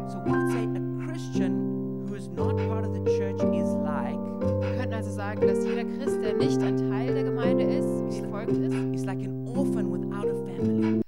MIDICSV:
0, 0, Header, 1, 2, 480
1, 0, Start_track
1, 0, Tempo, 700117
1, 189, Time_signature, 6, 3, 24, 8
1, 2108, Tempo, 672646
1, 5468, Tempo, 700117
1, 7686, End_track
2, 0, Start_track
2, 0, Title_t, "Felt piano"
2, 0, Program_c, 0, 0
2, 0, Control_c, 0, 64, 127
2, 0, Note_on_c, 0, 48, 52
2, 0, Note_on_c, 0, 55, 39
2, 0, Note_on_c, 0, 60, 40
2, 0, Note_on_c, 0, 67, 45
2, 0, Note_on_c, 0, 72, 67
2, 0, Note_on_c, 0, 74, 69
2, 0, Note_on_c, 0, 76, 70
2, 0, Note_on_c, 0, 77, 73
2, 165, Note_off_c, 0, 55, 0
2, 166, Note_off_c, 0, 60, 0
2, 166, Note_off_c, 0, 67, 0
2, 176, Note_on_c, 0, 65, 48
2, 185, Note_off_c, 0, 48, 0
2, 185, Note_off_c, 0, 77, 0
2, 185, Note_on_c, 0, 48, 38
2, 187, Note_on_c, 0, 79, 25
2, 201, Control_c, 0, 64, 0
2, 207, Note_on_c, 0, 84, 27
2, 208, Note_off_c, 0, 72, 0
2, 208, Note_off_c, 0, 74, 0
2, 208, Note_off_c, 0, 76, 0
2, 229, Note_on_c, 0, 91, 27
2, 322, Control_c, 0, 64, 127
2, 890, Note_off_c, 0, 48, 0
2, 921, Note_on_c, 0, 60, 33
2, 922, Note_on_c, 0, 55, 34
2, 931, Note_on_c, 0, 67, 33
2, 1389, Note_off_c, 0, 65, 0
2, 1607, Note_off_c, 0, 79, 0
2, 1612, Note_off_c, 0, 60, 0
2, 1613, Note_off_c, 0, 55, 0
2, 1617, Note_off_c, 0, 67, 0
2, 1618, Note_off_c, 0, 84, 0
2, 1628, Note_off_c, 0, 91, 0
2, 1628, Note_on_c, 0, 69, 58
2, 1641, Note_on_c, 0, 43, 47
2, 1648, Control_c, 0, 64, 0
2, 1753, Control_c, 0, 64, 127
2, 2099, Note_on_c, 0, 70, 64
2, 2104, Note_off_c, 0, 69, 0
2, 2332, Note_off_c, 0, 43, 0
2, 2337, Note_on_c, 0, 74, 78
2, 2346, Note_off_c, 0, 70, 0
2, 2353, Note_on_c, 0, 55, 37
2, 2353, Note_on_c, 0, 58, 42
2, 2356, Note_on_c, 0, 67, 40
2, 3047, Note_off_c, 0, 55, 0
2, 3047, Note_off_c, 0, 58, 0
2, 3048, Note_off_c, 0, 67, 0
2, 3062, Note_on_c, 0, 72, 67
2, 3067, Note_off_c, 0, 74, 0
2, 3071, Note_on_c, 0, 43, 44
2, 3085, Control_c, 0, 64, 0
2, 3195, Control_c, 0, 64, 127
2, 3732, Note_off_c, 0, 72, 0
2, 3742, Note_on_c, 0, 72, 52
2, 3766, Note_off_c, 0, 43, 0
2, 3780, Note_on_c, 0, 70, 80
2, 3790, Note_off_c, 0, 72, 0
2, 3790, Note_on_c, 0, 55, 41
2, 3794, Note_on_c, 0, 67, 50
2, 3797, Note_on_c, 0, 58, 44
2, 3800, Control_c, 0, 64, 0
2, 3933, Control_c, 0, 64, 127
2, 4232, Note_off_c, 0, 67, 0
2, 4243, Note_on_c, 0, 67, 70
2, 4260, Note_off_c, 0, 70, 0
2, 4372, Note_off_c, 0, 67, 0
2, 4372, Note_on_c, 0, 69, 71
2, 4474, Note_off_c, 0, 55, 0
2, 4477, Note_off_c, 0, 58, 0
2, 4480, Note_on_c, 0, 67, 70
2, 4492, Note_on_c, 0, 48, 53
2, 4496, Note_off_c, 0, 69, 0
2, 4516, Control_c, 0, 64, 0
2, 4614, Control_c, 0, 64, 127
2, 4966, Note_on_c, 0, 69, 76
2, 4969, Note_off_c, 0, 67, 0
2, 5195, Note_off_c, 0, 48, 0
2, 5212, Note_on_c, 0, 72, 85
2, 5215, Note_off_c, 0, 69, 0
2, 5225, Note_on_c, 0, 55, 47
2, 5230, Note_on_c, 0, 60, 49
2, 5231, Note_on_c, 0, 65, 57
2, 5925, Note_off_c, 0, 55, 0
2, 5927, Note_off_c, 0, 60, 0
2, 5927, Note_off_c, 0, 65, 0
2, 5944, Note_on_c, 0, 67, 52
2, 5946, Note_off_c, 0, 72, 0
2, 5957, Note_on_c, 0, 48, 43
2, 5963, Control_c, 0, 64, 0
2, 6093, Control_c, 0, 64, 127
2, 6653, Note_off_c, 0, 48, 0
2, 6675, Note_on_c, 0, 55, 35
2, 6677, Note_on_c, 0, 65, 38
2, 6680, Note_on_c, 0, 60, 37
2, 7144, Note_on_c, 0, 70, 51
2, 7153, Note_off_c, 0, 67, 0
2, 7371, Note_off_c, 0, 55, 0
2, 7372, Note_off_c, 0, 65, 0
2, 7374, Note_off_c, 0, 60, 0
2, 7387, Note_on_c, 0, 69, 50
2, 7390, Note_off_c, 0, 70, 0
2, 7406, Note_on_c, 0, 45, 43
2, 7407, Control_c, 0, 64, 0
2, 7522, Note_on_c, 0, 64, 40
2, 7537, Control_c, 0, 64, 127
2, 7628, Note_on_c, 0, 65, 35
2, 7686, Note_off_c, 0, 45, 0
2, 7686, Note_off_c, 0, 64, 0
2, 7686, Note_off_c, 0, 65, 0
2, 7686, Note_off_c, 0, 69, 0
2, 7686, End_track
0, 0, End_of_file